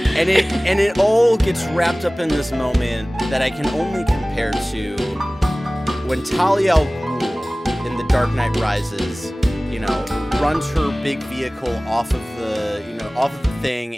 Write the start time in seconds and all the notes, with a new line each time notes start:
0.05 D2 D3 A3 D4 E4 F#4, kick, crash
0.50 D3 A3 E4 F5, snare, ride
0.54 F#4
0.70 F#4 G#5 A5
0.75 A3 E4
0.95 B1 D3 A3 E4 F#4, snare, ride
1.19 A3 E4 F#4
1.40 E2 B2 E3 G#3 B3 E4 G#4, kick, ride
1.63 F5
1.84 E3 G#3 B3 G#4 F5, snare, ride
2.07 E5
2.30 A#1 E3 G#3 B3 G#4 D5, snare, ride
2.52 E3 G#3 B3 G#4 E5
2.74 A1 A2 E3 A3 B3 E4 A4, kick, ride
3.14 G#5
3.18 E3 A3 B3 A4 A5, snare, ride
3.35 G5
3.51 F5
3.63 A1 E3 A3 B3 A4 A5, snare, ride
3.80 G5
3.85 A3 B3 A4
3.93 F5
4.06 G1 G3 B3 D4 A4 G#5, kick, ride
4.11 B3 D4 G4 A5
4.23 G5
4.39 F5
4.52 G3 B3 D4 A4 G5, snare, ride
4.75 B3 D4 A4
4.97 D2 G3 B3 D4 A4, snare, ride
5.16 C#6
5.20 B5 D6
5.41 D2 D3 F#3 A3 D4 E4 F#4 A4 F#5 D6, kick, ride, tambourine
5.53 tambourine
5.64 F#5 D6, tambourine
5.75 tambourine
5.86 F#3 A3 D4 E4 D6, snare, ride
6.08 A3 D4 E4, tambourine
6.20 tambourine
6.30 A1 F#3 A3 D4 E4, snare, ride, tambourine
6.42 tambourine
6.52 A3 D4 E4, tambourine
6.74 E2 B2 E3 B3 E4 G#4 B4, kick, ride, tambourine
6.87 tambourine
7.03 B5
7.07 C6, tambourine
7.19 E3 B3 E4 G#4 G5, snare, ride
7.36 C6
7.42 E3 B3 E4 G#4 B5, tambourine
7.50 C6, tambourine
7.65 A#1 E3 B3 E4 G#4 G5, snare, ride, tambourine
7.76 C6, tambourine
7.86 E3 B3 E4 G#4, tambourine
7.91 B5
7.95 C6
8.09 A1 A2 E3 B3 E4 A4 B4 G5, kick, ride, tambourine
8.22 D6, tambourine
8.33 tambourine
8.39 B5
8.45 tambourine
8.54 E3 B3 E4, snare, ride
8.58 A4
8.76 tambourine
8.89 tambourine
8.98 E2 E3 B3 E4 A4, snare, ride, tambourine
9.11 tambourine
9.22 B3 E4 A4, tambourine
9.43 G1 G3 B3 D4 A4, kick, ride, tambourine
9.47 G4 A4 B4
9.66 tambourine
9.77 tambourine
9.84 G5 D#6 E6, ride
9.89 G3 B3 D4 A4, snare
10.08 A1 B3 D4 A4 G5 E6, tambourine
10.13 B3
10.20 tambourine
10.31 B1 G3 B3 D4 G5 E6, snare, ride
10.35 D4 A4
10.54 C#2 D4 A4 D6
10.59 B3
10.75 D2 D3 F#3 A3 D4, kick, crash
10.80 D4 E4
11.21 F#3 A3 D4 E4, cross-stick, ride
11.45 A3 D4 E4
11.65 D2 F#3 A3 D4 E4, cross-stick, ride
11.70 E4
11.90 A3 D4 E4
12.10 E2 B2 E3 G#3 B3 E4 F#4, kick, ride
12.55 E3 G#3 B3 E4, cross-stick, ride
12.59 E4
12.78 D4
12.99 B1 E3 G#3 B3 C#4 E4, cross-stick, ride
13.22 E3 G#3 B3 E4, ride
13.44 A1 A2 E3 A3 B3 E4, kick, ride